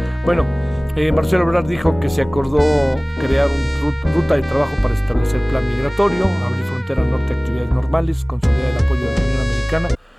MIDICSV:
0, 0, Header, 1, 5, 480
1, 0, Start_track
1, 0, Tempo, 731707
1, 1694, Time_signature, 4, 2, 24, 8
1, 6530, End_track
2, 0, Start_track
2, 0, Title_t, "Muted trumpet"
2, 0, Program_c, 0, 59
2, 0, Note_on_c, 0, 63, 81
2, 1116, Note_off_c, 0, 63, 0
2, 1698, Note_on_c, 0, 71, 109
2, 1920, Note_off_c, 0, 71, 0
2, 1938, Note_on_c, 0, 70, 107
2, 2630, Note_off_c, 0, 70, 0
2, 2658, Note_on_c, 0, 67, 90
2, 2879, Note_off_c, 0, 67, 0
2, 2898, Note_on_c, 0, 67, 93
2, 3350, Note_off_c, 0, 67, 0
2, 3375, Note_on_c, 0, 68, 88
2, 3857, Note_on_c, 0, 70, 109
2, 3867, Note_off_c, 0, 68, 0
2, 4338, Note_on_c, 0, 71, 94
2, 4348, Note_off_c, 0, 70, 0
2, 4481, Note_on_c, 0, 70, 82
2, 4491, Note_off_c, 0, 71, 0
2, 5296, Note_off_c, 0, 70, 0
2, 5535, Note_on_c, 0, 68, 91
2, 5774, Note_on_c, 0, 73, 110
2, 5784, Note_off_c, 0, 68, 0
2, 6496, Note_on_c, 0, 77, 99
2, 6506, Note_off_c, 0, 73, 0
2, 6530, Note_off_c, 0, 77, 0
2, 6530, End_track
3, 0, Start_track
3, 0, Title_t, "Grand piano"
3, 0, Program_c, 1, 0
3, 153, Note_on_c, 1, 54, 67
3, 156, Note_on_c, 1, 58, 63
3, 157, Note_on_c, 1, 59, 63
3, 160, Note_on_c, 1, 63, 63
3, 163, Note_on_c, 1, 67, 64
3, 194, Note_off_c, 1, 67, 0
3, 205, Note_on_c, 1, 68, 70
3, 546, Note_off_c, 1, 54, 0
3, 547, Note_off_c, 1, 58, 0
3, 548, Note_off_c, 1, 59, 0
3, 550, Note_off_c, 1, 63, 0
3, 572, Note_off_c, 1, 68, 0
3, 725, Note_on_c, 1, 54, 85
3, 728, Note_on_c, 1, 58, 67
3, 730, Note_on_c, 1, 59, 74
3, 732, Note_on_c, 1, 63, 70
3, 734, Note_on_c, 1, 70, 96
3, 1196, Note_off_c, 1, 54, 0
3, 1199, Note_off_c, 1, 59, 0
3, 1206, Note_on_c, 1, 54, 88
3, 1209, Note_on_c, 1, 59, 77
3, 1211, Note_off_c, 1, 58, 0
3, 1211, Note_on_c, 1, 74, 67
3, 1212, Note_on_c, 1, 62, 74
3, 1213, Note_off_c, 1, 63, 0
3, 1214, Note_off_c, 1, 70, 0
3, 1214, Note_on_c, 1, 64, 69
3, 1216, Note_on_c, 1, 68, 94
3, 1346, Note_off_c, 1, 74, 0
3, 1355, Note_on_c, 1, 78, 69
3, 1446, Note_off_c, 1, 78, 0
3, 1451, Note_on_c, 1, 82, 67
3, 1613, Note_off_c, 1, 54, 0
3, 1614, Note_off_c, 1, 59, 0
3, 1616, Note_off_c, 1, 62, 0
3, 1617, Note_off_c, 1, 64, 0
3, 1618, Note_off_c, 1, 68, 0
3, 1676, Note_off_c, 1, 82, 0
3, 1687, Note_on_c, 1, 55, 67
3, 1688, Note_on_c, 1, 59, 69
3, 1690, Note_on_c, 1, 61, 63
3, 1694, Note_on_c, 1, 63, 62
3, 1696, Note_on_c, 1, 71, 77
3, 1934, Note_off_c, 1, 55, 0
3, 1935, Note_off_c, 1, 59, 0
3, 1936, Note_off_c, 1, 61, 0
3, 1938, Note_off_c, 1, 63, 0
3, 1939, Note_off_c, 1, 71, 0
3, 2075, Note_on_c, 1, 55, 73
3, 2076, Note_on_c, 1, 59, 56
3, 2079, Note_on_c, 1, 61, 57
3, 2080, Note_on_c, 1, 63, 62
3, 2084, Note_on_c, 1, 70, 74
3, 2467, Note_off_c, 1, 55, 0
3, 2468, Note_off_c, 1, 59, 0
3, 2469, Note_off_c, 1, 61, 0
3, 2470, Note_off_c, 1, 63, 0
3, 2471, Note_off_c, 1, 70, 0
3, 2649, Note_on_c, 1, 55, 69
3, 2650, Note_on_c, 1, 59, 62
3, 2653, Note_on_c, 1, 61, 59
3, 2656, Note_on_c, 1, 63, 54
3, 2658, Note_on_c, 1, 73, 70
3, 3314, Note_off_c, 1, 55, 0
3, 3315, Note_off_c, 1, 59, 0
3, 3316, Note_off_c, 1, 61, 0
3, 3318, Note_off_c, 1, 63, 0
3, 3318, Note_off_c, 1, 73, 0
3, 3370, Note_on_c, 1, 56, 74
3, 3371, Note_on_c, 1, 59, 69
3, 3373, Note_on_c, 1, 63, 66
3, 3376, Note_on_c, 1, 66, 69
3, 3379, Note_on_c, 1, 68, 64
3, 3422, Note_on_c, 1, 70, 88
3, 3427, Note_off_c, 1, 68, 0
3, 3852, Note_off_c, 1, 56, 0
3, 3853, Note_off_c, 1, 59, 0
3, 3854, Note_off_c, 1, 63, 0
3, 3855, Note_off_c, 1, 66, 0
3, 3878, Note_off_c, 1, 70, 0
3, 3989, Note_on_c, 1, 56, 66
3, 3994, Note_on_c, 1, 59, 59
3, 3994, Note_on_c, 1, 63, 59
3, 3997, Note_on_c, 1, 66, 57
3, 3999, Note_on_c, 1, 68, 77
3, 4384, Note_off_c, 1, 56, 0
3, 4386, Note_off_c, 1, 59, 0
3, 4387, Note_off_c, 1, 63, 0
3, 4388, Note_off_c, 1, 66, 0
3, 4389, Note_off_c, 1, 68, 0
3, 4569, Note_on_c, 1, 56, 62
3, 4572, Note_on_c, 1, 59, 54
3, 4574, Note_on_c, 1, 63, 63
3, 4577, Note_on_c, 1, 66, 62
3, 4579, Note_on_c, 1, 70, 72
3, 5234, Note_off_c, 1, 56, 0
3, 5236, Note_off_c, 1, 59, 0
3, 5237, Note_off_c, 1, 63, 0
3, 5238, Note_off_c, 1, 66, 0
3, 5239, Note_off_c, 1, 70, 0
3, 5530, Note_on_c, 1, 56, 70
3, 5534, Note_on_c, 1, 59, 61
3, 5535, Note_on_c, 1, 61, 67
3, 5537, Note_on_c, 1, 65, 67
3, 5540, Note_on_c, 1, 71, 79
3, 5776, Note_off_c, 1, 56, 0
3, 5778, Note_off_c, 1, 59, 0
3, 5779, Note_off_c, 1, 61, 0
3, 5779, Note_off_c, 1, 65, 0
3, 5781, Note_off_c, 1, 71, 0
3, 5915, Note_on_c, 1, 56, 67
3, 5917, Note_on_c, 1, 59, 58
3, 5919, Note_on_c, 1, 61, 53
3, 5922, Note_on_c, 1, 65, 57
3, 5924, Note_on_c, 1, 73, 71
3, 6307, Note_off_c, 1, 56, 0
3, 6308, Note_off_c, 1, 59, 0
3, 6309, Note_off_c, 1, 61, 0
3, 6310, Note_off_c, 1, 65, 0
3, 6312, Note_off_c, 1, 73, 0
3, 6487, Note_on_c, 1, 56, 63
3, 6490, Note_on_c, 1, 59, 57
3, 6492, Note_on_c, 1, 61, 61
3, 6493, Note_on_c, 1, 64, 43
3, 6495, Note_on_c, 1, 71, 79
3, 6530, Note_off_c, 1, 56, 0
3, 6530, Note_off_c, 1, 59, 0
3, 6530, Note_off_c, 1, 61, 0
3, 6530, Note_off_c, 1, 64, 0
3, 6530, Note_off_c, 1, 71, 0
3, 6530, End_track
4, 0, Start_track
4, 0, Title_t, "Fingered electric bass"
4, 0, Program_c, 2, 33
4, 0, Note_on_c, 2, 35, 87
4, 230, Note_off_c, 2, 35, 0
4, 254, Note_on_c, 2, 37, 98
4, 710, Note_off_c, 2, 37, 0
4, 733, Note_on_c, 2, 39, 85
4, 1190, Note_off_c, 2, 39, 0
4, 1215, Note_on_c, 2, 40, 97
4, 1670, Note_off_c, 2, 40, 0
4, 1695, Note_on_c, 2, 39, 94
4, 2150, Note_off_c, 2, 39, 0
4, 2174, Note_on_c, 2, 37, 91
4, 2630, Note_off_c, 2, 37, 0
4, 2654, Note_on_c, 2, 39, 88
4, 3110, Note_off_c, 2, 39, 0
4, 3134, Note_on_c, 2, 31, 92
4, 3362, Note_off_c, 2, 31, 0
4, 3375, Note_on_c, 2, 32, 79
4, 4068, Note_off_c, 2, 32, 0
4, 4095, Note_on_c, 2, 42, 87
4, 4550, Note_off_c, 2, 42, 0
4, 4577, Note_on_c, 2, 37, 81
4, 5031, Note_off_c, 2, 37, 0
4, 5057, Note_on_c, 2, 36, 96
4, 5512, Note_off_c, 2, 36, 0
4, 5532, Note_on_c, 2, 37, 92
4, 5989, Note_off_c, 2, 37, 0
4, 6015, Note_on_c, 2, 32, 87
4, 6471, Note_off_c, 2, 32, 0
4, 6492, Note_on_c, 2, 34, 78
4, 6530, Note_off_c, 2, 34, 0
4, 6530, End_track
5, 0, Start_track
5, 0, Title_t, "Drums"
5, 5532, Note_on_c, 9, 36, 92
5, 5534, Note_on_c, 9, 42, 90
5, 5598, Note_off_c, 9, 36, 0
5, 5599, Note_off_c, 9, 42, 0
5, 5767, Note_on_c, 9, 42, 76
5, 5773, Note_on_c, 9, 36, 83
5, 5832, Note_off_c, 9, 42, 0
5, 5838, Note_off_c, 9, 36, 0
5, 6013, Note_on_c, 9, 42, 91
5, 6018, Note_on_c, 9, 38, 101
5, 6079, Note_off_c, 9, 42, 0
5, 6084, Note_off_c, 9, 38, 0
5, 6250, Note_on_c, 9, 46, 52
5, 6316, Note_off_c, 9, 46, 0
5, 6492, Note_on_c, 9, 42, 84
5, 6530, Note_off_c, 9, 42, 0
5, 6530, End_track
0, 0, End_of_file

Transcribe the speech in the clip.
Bueno, eh, Marcelo Ebrard dijo que se acordó crear una ruta de trabajo para establecer plan migratorio, abrir frontera norte a actividades normales, consolidar el apoyo de la Unión Americana